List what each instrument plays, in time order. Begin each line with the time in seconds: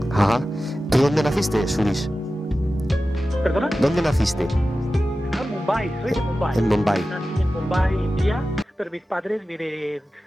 Already playing: upright bass A#1, tine electric piano D#3 G#3 C#4 D4 F#4 A#4
0.28 tine electric piano D#3 G#3 C#4 D#4
0.89 upright bass A#1
1.12 tine electric piano D#3 G#3 C#4 F#4
1.28 upright bass G#1, tine electric piano D#3 G#3 C#4 F#4
1.70 upright bass B1
2.51 upright bass C2
2.89 upright bass C#2, tine electric piano F#3 B3 E4 G#4, ambient pad C#4 E5 B5 D#6, hollow-body jazz guitar C#5, kick, closed hi-hat
3.15 snare
3.30 hollow-body jazz guitar C5, shaker
3.54 tine electric piano F#3 B3 E4 A#4
3.71 upright bass F1, tine electric piano G3 C4 F4 A4, ambient pad C5 F5 A5 D#6, finger snap, snare, closed hi-hat
4.11 upright bass A1, kick, shaker
4.35 tine electric piano G3 C4 F4 C5
4.50 upright bass A#1, tine electric piano D3, ambient pad A#4 F5 G#5 D6, kick, closed hi-hat
4.54 tine electric piano G#3 C4 F4
4.94 hollow-body jazz guitar G#4, kick, shaker
5.33 finger snap, snare, closed hi-hat
5.74 upright bass A1, shaker
6.13 upright bass A#1, tine electric piano D#3 G#3 C#4 F#4, hollow-body jazz guitar A#4, ambient pad F#5 C#6 D#6, closed hi-hat
6.54 hollow-body jazz guitar G#4, shaker
6.80 tine electric piano D#3 G#3 C#4
6.84 tine electric piano E4
6.90 tine electric piano F#4
6.96 finger snap, snare, closed hi-hat
7.21 snare
7.36 upright bass A#1, kick, shaker
7.59 tine electric piano D#3 G#3 C#4 D#4
7.74 upright bass G#1, tine electric piano D#3 G#3, ambient pad F#5 B5, kick, closed hi-hat
7.78 tine electric piano C#4 F#4, ambient pad G#4
8.19 upright bass B1, hollow-body jazz guitar F#4, kick, shaker
8.58 finger snap, snare, closed hi-hat